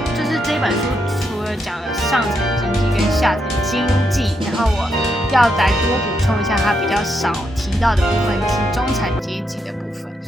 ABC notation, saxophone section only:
X:1
M:4/4
L:1/8
Q:"Swing" 1/4=157
K:Fm
V:1 name="Saxophone section"
z3 [=D,B,FA]3 z2 | z8 | z3 [F,=B,=DG]3 z2 | z6 [E,B,CG]2 |
z3 [=E,B,CG] z [E,B,CG] z2 | z8 |]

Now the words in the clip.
就是这本书除了讲了上层经济跟下层经济，然后我要来多补充一下，他比较少提到的部分是中产阶级的部分。